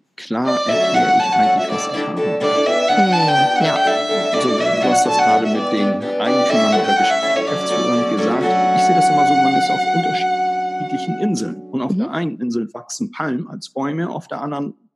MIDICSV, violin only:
0, 0, Header, 1, 2, 480
1, 0, Start_track
1, 0, Key_signature, 2, "major"
1, 0, Tempo, 241546
1, 1393, Time_signature, 4, 2, 24, 8
1, 26897, End_track
2, 0, Start_track
2, 0, Title_t, "Violin"
2, 0, Program_c, 0, 40
2, 905, Note_on_c, 0, 74, 76
2, 1366, Note_on_c, 0, 76, 84
2, 1396, Note_off_c, 0, 74, 0
2, 1869, Note_on_c, 0, 78, 92
2, 1899, Note_off_c, 0, 76, 0
2, 2374, Note_on_c, 0, 81, 97
2, 2404, Note_off_c, 0, 78, 0
2, 2630, Note_on_c, 0, 78, 85
2, 2660, Note_off_c, 0, 81, 0
2, 3106, Note_off_c, 0, 78, 0
2, 3157, Note_on_c, 0, 76, 76
2, 3329, Note_off_c, 0, 76, 0
2, 3403, Note_on_c, 0, 74, 77
2, 3808, Note_off_c, 0, 74, 0
2, 4809, Note_on_c, 0, 74, 85
2, 5292, Note_on_c, 0, 76, 92
2, 5321, Note_off_c, 0, 74, 0
2, 5724, Note_on_c, 0, 78, 100
2, 5754, Note_off_c, 0, 76, 0
2, 6208, Note_on_c, 0, 81, 97
2, 6238, Note_off_c, 0, 78, 0
2, 6519, Note_on_c, 0, 79, 98
2, 6549, Note_off_c, 0, 81, 0
2, 7071, Note_on_c, 0, 78, 83
2, 7100, Note_off_c, 0, 79, 0
2, 7190, Note_off_c, 0, 78, 0
2, 7206, Note_on_c, 0, 76, 82
2, 7469, Note_on_c, 0, 79, 97
2, 7498, Note_off_c, 0, 76, 0
2, 7689, Note_on_c, 0, 76, 84
2, 7719, Note_off_c, 0, 79, 0
2, 8618, Note_on_c, 0, 74, 85
2, 8647, Note_off_c, 0, 76, 0
2, 9144, Note_on_c, 0, 76, 83
2, 9173, Note_off_c, 0, 74, 0
2, 9594, Note_on_c, 0, 78, 84
2, 9624, Note_off_c, 0, 76, 0
2, 10048, Note_off_c, 0, 78, 0
2, 10081, Note_on_c, 0, 81, 88
2, 10312, Note_on_c, 0, 78, 94
2, 10342, Note_off_c, 0, 81, 0
2, 10781, Note_off_c, 0, 78, 0
2, 10833, Note_on_c, 0, 76, 74
2, 11000, Note_off_c, 0, 76, 0
2, 11073, Note_on_c, 0, 74, 75
2, 11475, Note_off_c, 0, 74, 0
2, 12437, Note_on_c, 0, 74, 84
2, 12912, Note_on_c, 0, 76, 101
2, 12941, Note_off_c, 0, 74, 0
2, 13358, Note_on_c, 0, 78, 96
2, 13388, Note_off_c, 0, 76, 0
2, 13619, Note_off_c, 0, 78, 0
2, 13631, Note_on_c, 0, 79, 97
2, 13827, Note_on_c, 0, 78, 99
2, 13857, Note_off_c, 0, 79, 0
2, 14115, Note_on_c, 0, 76, 100
2, 14145, Note_off_c, 0, 78, 0
2, 14623, Note_on_c, 0, 73, 82
2, 14653, Note_off_c, 0, 76, 0
2, 14839, Note_on_c, 0, 74, 87
2, 14868, Note_off_c, 0, 73, 0
2, 16263, Note_off_c, 0, 74, 0
2, 16706, Note_on_c, 0, 78, 91
2, 22074, Note_off_c, 0, 78, 0
2, 26897, End_track
0, 0, End_of_file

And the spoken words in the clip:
klar erkläre ich eigentlich, was ich haben möchte? Mm, ja. So, du hast das gerade mit den Eigentümern oder Geschäftsführern gesagt. Ich sehe das immer so, man ist auf unterschiedlichen Inseln. Und auf mhm. der einen Insel wachsen Palmen als Bäume, auf der anderen